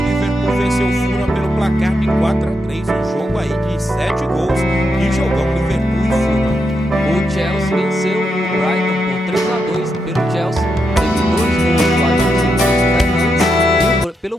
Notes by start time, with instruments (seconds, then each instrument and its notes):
Already playing: grand piano G2 G3 B3 D4 G4 B4, cello D4
0.06 fingered electric bass B1
0.46 grand piano G3 B3 D4 B4, cello B3
1.28 fingered electric bass D2, grand piano D3 F#3 D4 E4 A4, cello A3
2.07 grand piano F#3 D4 E4 A4
2.49 fingered electric bass A1
2.88 grand piano F#3 D4 E4 A4
3.29 fingered electric bass A1
3.50 grand piano A4 D5
3.89 grand piano F#4 B4
4.08 fingered electric bass B1, grand piano E4 A4
4.29 grand piano C4 F#4
4.48 fingered electric bass C2, grand piano C3 E3 C4 E4 C5, cello F#3
4.92 cello G3
5.29 cello E3, grand piano G3 C4 E4 C5
5.70 fingered electric bass C2, cello A3
6.10 grand piano G3 C4 E4 C5
6.51 fingered electric bass D2
6.90 grand piano G3 C4 E4 D5, cello G3
7.33 cello G3
7.71 grand piano D3 F#3 A3 D4 A4, cello F#3
8.51 grand piano F#3 A3 D4 A4
9.33 grand piano F#3 A3 D4 A4, snare
9.74 high tom
9.95 high tom
10.15 grand piano A3 D4 E4 F#4 D5, mid tom
10.56 cello G3, grand piano A5, floor tom
10.77 floor tom
10.96 fingered electric bass E2, grand piano E3 G3 E4 F#4 B4, clean electric guitar E3, tonewheel organ G3 F#5 E6, cello A3, kick, crash, shaker
11.17 shaker
11.37 clean electric guitar B3, cello B3, closed hi-hat, shaker
11.58 fingered electric bass E2, shaker
11.78 grand piano G3 E4 F#4 B4, clean electric guitar F#4, snare, closed hi-hat, shaker
11.97 shaker
12.18 fingered electric bass B1, grand piano G3 E4 F#4 B4, closed hi-hat, shaker
12.38 shaker
12.58 grand piano G3 E4 F#4 D5, cello B3, clean electric guitar G4, closed hi-hat, shaker
12.78 shaker
13.00 fingered electric bass E2, kick, closed hi-hat
13.19 shaker
13.39 grand piano G3 E4 F#4 A4, clean electric guitar B3 F#4 G4, cello E4, snare, closed hi-hat, shaker
13.60 shaker
13.80 fingered electric bass C2, clean electric guitar B3, closed hi-hat